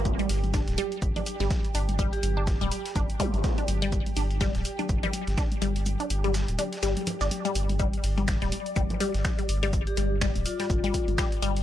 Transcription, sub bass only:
X:1
M:4/4
L:1/16
Q:"Swing 16ths" 1/4=124
K:Cm
V:1 name="Sub bass" clef=bass
G,,, z G,,,3 D,,, z2 G,,, z2 G,,, z2 G,,,2- | G,,, z G,,,3 D,,, z2 G,,, z2 G,,, z2 G,,,2- | G,,, z G,,,3 D,,, z2 G,,, z2 G,,, z2 G,,,2- | G,,, z G,,,3 D,,, z2 G,,, z2 G,,, z2 G,,,2- |
G,,, z G,,,3 D,,, z2 G,,, z2 G,,, z2 G,,,2- | G,,, z G,,,3 D,,, z2 G,,, z2 G,,, z2 G,,,2 |]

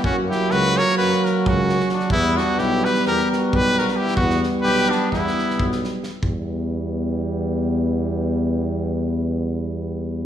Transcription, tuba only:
X:1
M:9/8
L:1/8
Q:3/8=88
K:none
V:1 name="Tuba" clef=bass
^F,,2 ^C,,2 F,, z C,,3 | E,,2 B,,,2 E,, z B,,,3 | E,,2 B,,,2 E,, z B,,,3 | E,,8- E,,- |
E,,8- E,, |]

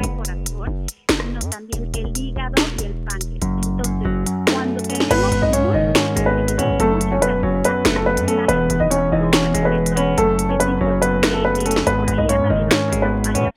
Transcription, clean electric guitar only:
X:1
M:4/4
L:1/8
Q:1/4=142
K:G#phr
V:1 name="Clean electric guitar" clef=bass
z8 | z8 | F,,2 F,, F, F,, A,2 C | G,,2 G,, D, G,, G,2 B, |
F,,2 F,, F, F,, A,2 C | E,,2 E,, E, E,, G,2 B, | F,,2 F,, F, F,, A,2 C | G,,2 G,, D, G,, G,2 B, |]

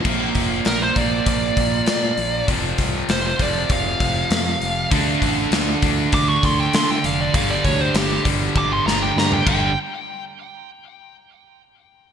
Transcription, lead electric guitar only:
X:1
M:4/4
L:1/16
Q:1/4=99
K:Gm
V:1 name="Lead electric guitar"
z4 B c d2 d8 | z4 c c d2 f8 | z8 d' ^c' =c' g c' g f d | f d ^c =c G2 z2 d' c' b g b g g2 |
z16 |]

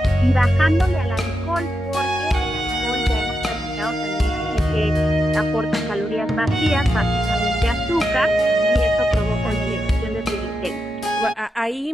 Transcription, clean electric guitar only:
X:1
M:6/8
L:1/8
Q:3/8=53
K:D#m
V:1 name="Clean electric guitar"
[F,,A,CF] A, C A, C F | [D,F] A, D A, D F | [D,F] A, D A, D F | [A,,G] G, C G, C G |
[A,,G] G, C G, C G |]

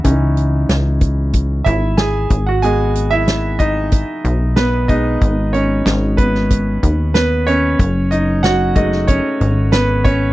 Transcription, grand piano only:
X:1
M:4/4
L:1/16
Q:1/4=93
K:G#phr
V:1 name="Grand piano"
z8 z2 [Ee]2 [Gg]3 [Ff] | [Gg]3 [Ee]3 [Dd]6 [B,B]2 d2- | d2 [Cc]4 [B,B]4 z2 [B,B]2 [Cc]2- | [Cc]2 [Dd]2 [Ff]2 [Dd]2 [Cc]4 [B,B]2 [Cc]2 |]
V:2 name="Grand piano"
[E,CD]2 z12 z2 | [G,B,d]6 z8 [G,B,D]2- | [G,B,D]4 z12 | z6 [G,A,F]2 z8 |]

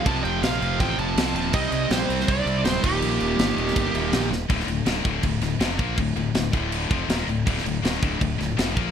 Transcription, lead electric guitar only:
X:1
M:4/4
L:1/8
Q:1/4=162
K:Dphr
V:1 name="Lead electric guitar"
a g f2 g a2 a | e2 c2 d2 c G- | G6- G z | z8 |
z8 | z8 |]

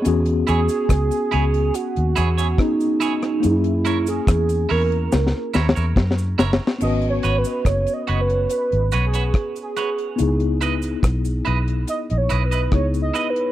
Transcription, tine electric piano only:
X:1
M:4/4
L:1/8
Q:1/4=71
K:G#m
V:1 name="Tine electric piano"
[B,CFG]6 [B,CFG]2 | [A,CEG]8 | [B,CFB]8 | [B,DEG]6 [B,DEG]2 |]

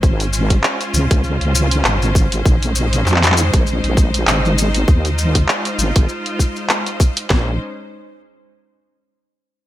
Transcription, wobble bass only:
X:1
M:4/4
L:1/16
Q:"Swing 16ths" 1/4=99
K:Bbm
V:1 name="Wobble bass" clef=bass
A,,,4 z2 D,, D,,2 D,,3 A,,,4 | B,,,4 F,,3 B,,,2 B,,,3 A,,,4 | E,,4 z2 A,,, A,,, z8 | B,,,2 z12 z2 |]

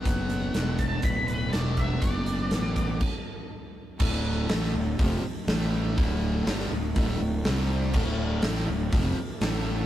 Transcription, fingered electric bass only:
X:1
M:4/4
L:1/8
Q:1/4=122
K:Dmix
V:1 name="Fingered electric bass" clef=bass
F,,,2 E,,,2 D,,,2 E,,,2 | F,,,2 A,,,2 z4 | D,,,2 A,,, D,,, =F,,, z A,,,2 | D,,,2 G,,, D,,, D,,, D,,, C,,2 |
D,,,2 A,,, D,,, =F,,, z A,,,2 |]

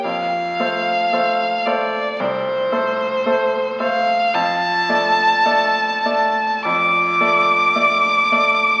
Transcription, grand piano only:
X:1
M:4/4
L:1/8
Q:1/4=55
K:Cmix
V:1 name="Grand piano"
F,, [A,Ac] [A,Ac] [A,Ac] C,, [A,Ac] [A,Ac] [A,Ac] | [K:Dm] F,, [A,Ad] [A,Ad] [A,Ad] F,, [A,Ad] [A,Ad] [A,Ad] |]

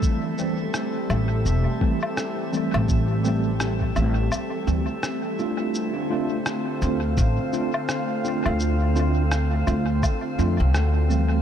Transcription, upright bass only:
X:1
M:4/4
L:1/16
Q:"Swing 16ths" 1/4=84
K:Dm
V:1 name="Upright bass" clef=bass
z6 A,,,2 E,,, z6 A,,,- | A,,,6 A,,,2 z2 D,, z4 z | z6 D,,2 A,,, z6 D,,- | D,,6 D,,2 z2 F,, C,, D,,4 |]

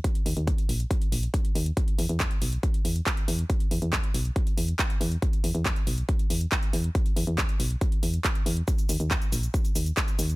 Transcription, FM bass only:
X:1
M:4/4
L:1/16
Q:1/4=139
K:Elyd
V:1 name="FM bass" clef=bass
z2 D,, D,,2 z A,,,2 z2 A,,,2 z2 D,,2 | z2 E,, E,,2 z B,,,2 z2 E,,2 z2 E,,2 | z2 E,, E,,2 z B,,,2 z2 E,,2 z2 E,,2 | z2 E,, E,,2 z B,,,2 z2 E,,2 z2 E,,2 |
z2 E,, E,,2 z B,,,2 z2 E,,2 z2 E,,2 | z2 D,, D,,2 z A,,,2 z2 D,,2 z2 D,,2 |]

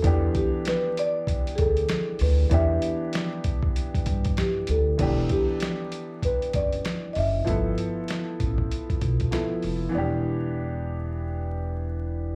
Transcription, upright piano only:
X:1
M:4/4
L:1/8
Q:"Swing 16ths" 1/4=97
K:Em
V:1 name="Upright piano"
[E,B,DG]8 | [E,B,DG]8 | [E,B,DG]8 | [=F,B,EA]6 [F,B,EA]2 |
[E,B,DG]8 |]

